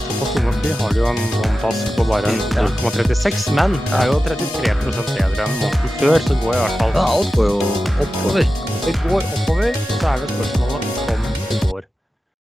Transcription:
Already playing: B2 G#3 A#3 F#4 D#5
0.10 G#2, open hi-hat
0.25 G#1 B2 G#3 A#3 G#4, closed hi-hat, tambourine
0.37 G#1 B4, kick, clap, closed hi-hat
0.51 closed hi-hat, tambourine, high conga
0.64 G#2, open hi-hat
0.79 G#2, closed hi-hat, tambourine
0.91 G#1 D#5, kick, closed hi-hat, tambourine
1.05 closed hi-hat, tambourine
1.17 G#2, open hi-hat
1.31 G#2 B2 G#3 A#3 F#4, closed hi-hat, tambourine
1.44 G#1 C#5, kick, clap, closed hi-hat, tambourine
1.59 closed hi-hat, tambourine
1.71 G#2, open hi-hat
1.86 closed hi-hat, tambourine, low conga
1.97 G#1 A#2 B2 G#3 F#4 B4, kick, closed hi-hat, tambourine
2.12 closed hi-hat, tambourine
2.25 G#2, open hi-hat
2.39 G#1 B2 G#3 A#3 G#4, closed hi-hat, tambourine
2.51 G#1, kick, clap, closed hi-hat, tambourine
2.66 closed hi-hat, tambourine, high conga
2.78 G#2, open hi-hat
2.93 G#2, closed hi-hat, tambourine
3.05 G#1, kick, closed hi-hat
3.20 closed hi-hat, tambourine
3.31 G#2, open hi-hat
3.46 G#2 A#2 B2 G#3 F#4, closed hi-hat, tambourine
3.59 G#1, kick, clap, closed hi-hat
3.73 closed hi-hat, tambourine, high conga
3.85 G#2, open hi-hat
4.00 closed hi-hat, tambourine, high conga
4.12 C#2 D#3 A#3 B3 F4, kick, closed hi-hat, tambourine
4.27 closed hi-hat, tambourine
4.39 C#3, open hi-hat
4.54 C#2 D#3 A#3 B3 G#4, closed hi-hat, tambourine
4.66 C#2 B4, kick, clap, closed hi-hat
4.81 closed hi-hat, tambourine, high conga
4.92 C#3, open hi-hat
5.07 C#3, closed hi-hat, tambourine
5.19 C#2 D#5, kick, closed hi-hat
5.35 closed hi-hat, tambourine
5.46 C#3, open hi-hat
5.60 C#3 D#3 A#3 B3 F4, closed hi-hat, tambourine
5.73 C#2 F5, kick, clap, closed hi-hat
5.87 closed hi-hat, tambourine
5.99 C#3, open hi-hat
6.15 closed hi-hat, tambourine, low conga
6.26 F#1 F#3 A#3 E4 G#4 F#5, kick, closed hi-hat, tambourine
6.41 closed hi-hat, tambourine
6.53 F#2, open hi-hat
6.68 F#1 F#3 A#3 E4 A#4, closed hi-hat, tambourine
6.79 F#1, kick, clap, closed hi-hat, tambourine
6.95 closed hi-hat, tambourine, high conga
7.07 F#2, open hi-hat
7.22 F#2, closed hi-hat, tambourine
7.34 F#1, kick, closed hi-hat, tambourine
7.49 closed hi-hat, tambourine
7.60 F#2 F#3 A#3 E4 G#4, open hi-hat
7.75 F#2, closed hi-hat, tambourine
7.86 F#1, kick, clap, closed hi-hat, tambourine
8.01 closed hi-hat, tambourine, high conga
8.13 F#2 F#3 A#3 E4 G#4, open hi-hat
8.28 closed hi-hat, tambourine, high conga
8.40 G#1 B2 A#3 C#4 F#4 C#5, kick, closed hi-hat, tambourine
8.55 closed hi-hat, tambourine
8.67 G#2, open hi-hat, ride
8.82 G#1 B2 G#3 A#3 G#4, closed hi-hat, tambourine
8.88 G#5
8.94 G#1 F#5, kick, clap, closed hi-hat
9.08 closed hi-hat, tambourine, high conga
9.20 G#2, open hi-hat, ride
9.36 G#2, closed hi-hat, tambourine
9.47 G#1 D#5, kick, closed hi-hat, tambourine
9.62 closed hi-hat, tambourine
9.74 G#2 C#5, open hi-hat, ride
9.89 G#2 B2 G#3 A#3 F#4, closed hi-hat, tambourine
10.01 G#1, kick, clap, closed hi-hat, tambourine
10.16 closed hi-hat, tambourine
10.28 G#2 B4, open hi-hat, ride
10.43 closed hi-hat, tambourine, low conga
10.54 G#1 B2 G#3 A#3 F#4 A#4, kick, closed hi-hat, tambourine
10.69 closed hi-hat, tambourine
10.82 G#2, open hi-hat, ride
10.95 G#1 B2 G#3 A#3 G#4, closed hi-hat, tambourine
11.09 G#1, kick, clap, closed hi-hat, tambourine
11.23 closed hi-hat, tambourine, high conga
11.35 G#2, open hi-hat, ride
11.50 G#2, closed hi-hat, tambourine
11.61 G#1, kick, closed hi-hat

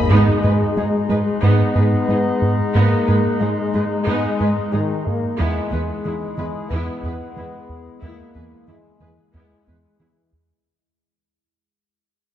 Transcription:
Already playing: B2 D#4 G#4 D#5 B5
0.10 G#2 G#3 B3 D#4 G#4 D#5
0.44 G#2 G#4 B4
0.77 G#2 G#3 D#4 G#4
1.09 G#2 G#3 G#4 B4
1.43 G#2 B3 D#4
1.75 G#2 G#4 B4
2.08 G#2 G#3 D#4 G#4
2.42 G#2
2.74 G#2 A#3 B3 D#4
3.07 G#2 G#4 B4
3.41 G#2 G#3 D#4 G#4
3.74 G#2 G#3 G#4 B4
4.07 G#2 G#3 B3 D#4
4.40 G#2 G#4 B4
4.73 G#2 D#3 G#3 D#4 G#4
5.07 G#2 A#3
5.38 E2 G#3 B3 E4 G#4
5.71 E2 G#4 B4
6.05 E2 E3 E4 G#4
6.38 E2 E3 G#4 B4
6.70 E2 B3 E4
7.03 E2 G#4 B4
7.36 E2 E3 E4 G#4
7.69 E2
8.02 E2 A#3 B3 E4
8.35 E2 G#4 B4
8.68 E2 E3 G#3 E4 G#4
9.00 E2 E3 G#4 B4
9.34 E2 G#3 B3 E4
9.67 E2 G#4 B4
9.99 E2 E3 E4 G#4
10.33 E2

